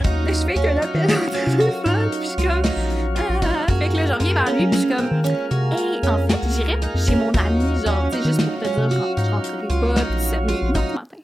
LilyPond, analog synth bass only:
\new Staff \with { instrumentName = "Analog synth bass" } { \clef bass \time 7/4 \key ees \dorian \tempo 4 = 115 ees,4 ees,8 r16 ees8 r8 c8 r16 aes,8 r8 des,8. bes,,4 bes,,8 r16 | ges,4 ges,8 r16 ges8 r8 ees8 r16 c8 r8 f,8. des,4 f,8 r16 | ees,4 ees,8 r16 ees8 r8 c8 r16 aes,8 r8 des,8. bes,,4 bes,,8 r16 | }